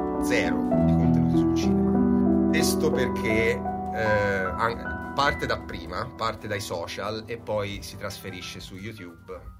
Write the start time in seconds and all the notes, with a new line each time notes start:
Already playing: B1 C4 D4 E4 F#4 A4 B4 D5 E5 F#5 G5 A5 B5
0.15 D4
0.45 B3
0.71 E2 E5
1.03 B2
1.33 E3
1.63 G3
1.94 B3
2.26 E4
2.59 F#4
2.93 B4
3.30 E5
3.65 F#5
4.06 B5
4.45 E6
4.85 F#6
5.26 B6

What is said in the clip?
zero di contenuti sul cinema. Questo perché eh, parte da prima, parte dai social e poi si trasferisce su YouTube